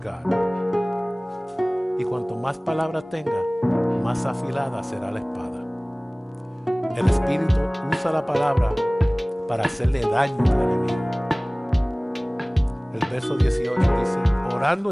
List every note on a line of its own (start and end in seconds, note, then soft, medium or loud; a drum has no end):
0.00 0.24 B2 medium
0.00 0.23 F#3 soft
0.00 0.27 C#4 medium
0.00 0.28 D#4 medium
0.00 0.31 A#4 medium
0.00 0.30 F5 medium
0.25 3.62 F#3 medium
0.25 3.64 C#4 soft
0.31 0.73 A#4 loud
0.31 3.66 F5 medium
0.36 3.67 G#4 medium
0.36 3.69 A#4 medium
0.73 1.54 G#4 medium
1.59 2.67 F#4 medium
2.67 3.26 F4 medium
3.27 6.18 A#4 medium
3.63 7.00 B2 medium
3.63 6.99 F#3 medium
3.69 7.03 C#4 medium
3.69 7.04 D#4 medium
3.74 7.06 F4 medium
3.74 7.07 A#4 medium
6.67 6.83 F#4 medium
6.83 6.89 E4 medium
6.90 7.08 F4 medium
7.01 10.38 F#3 medium
7.01 10.40 C#4 medium
7.07 10.42 F4 medium
7.07 8.34 G#4 medium
7.07 kick loud
7.07 closed hi-hat medium
7.12 10.43 G#4 medium
7.12 7.19 A4 medium
7.22 10.49 C#5 medium
7.49 kick medium
7.49 closed hi-hat medium
7.74 closed hi-hat soft
7.92 cross-stick loud
7.92 closed hi-hat medium
8.35 8.70 B4 loud
8.35 closed hi-hat medium
8.57 kick medium
8.70 8.76 A4 medium
8.77 10.03 A#4 medium
8.77 closed hi-hat medium
9.01 kick medium
9.01 cross-stick soft
9.19 closed hi-hat medium
9.63 cross-stick loud
9.63 closed hi-hat medium
9.84 kick medium
10.02 10.47 G#4 medium
10.02 closed hi-hat medium
10.27 closed hi-hat soft
10.39 13.76 B2 medium
10.39 13.75 F#3 medium
10.45 13.79 C#4 medium
10.45 13.80 D#4 medium
10.45 10.89 F#4 medium
10.45 kick loud
10.45 closed hi-hat medium
10.50 10.57 G#4 medium
10.50 13.82 F5 medium
10.60 13.87 A#4 medium
10.88 12.53 F4 medium
10.88 closed hi-hat medium
11.13 closed hi-hat soft
11.31 cross-stick loud
11.31 closed hi-hat medium
11.73 kick medium
11.73 closed hi-hat medium
12.15 closed hi-hat medium
12.39 cross-stick soft
12.56 kick medium
12.56 closed hi-hat medium
13.01 cross-stick medium
13.01 closed hi-hat medium
13.22 13.40 D#4 medium
13.22 13.40 F#4 medium
13.40 13.64 F#4 medium
13.40 13.64 A#4 medium
13.40 kick loud
13.40 closed hi-hat medium
13.65 14.05 B4 medium
13.65 closed hi-hat soft
13.76 14.65 F#3 medium
13.76 14.65 C#4 medium
13.83 14.65 F4 medium
13.83 kick loud
13.83 closed hi-hat medium
13.88 14.65 G#4 medium
13.88 14.65 A#4 medium
14.25 kick medium
14.25 closed hi-hat medium
14.51 closed hi-hat soft